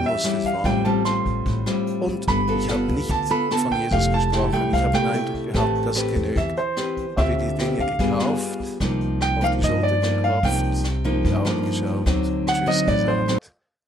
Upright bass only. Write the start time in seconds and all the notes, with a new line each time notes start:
0.64 A1
1.26 A1
1.46 A1
2.28 G1
2.89 D2
3.10 D2
3.91 F1
4.53 C2
4.73 C2
5.55 A1
6.16 E2
6.36 E2
7.18 D2
7.79 D2
7.99 G1
8.81 C2
9.62 G2
10.43 C2
11.25 G2
12.06 D2
12.88 A1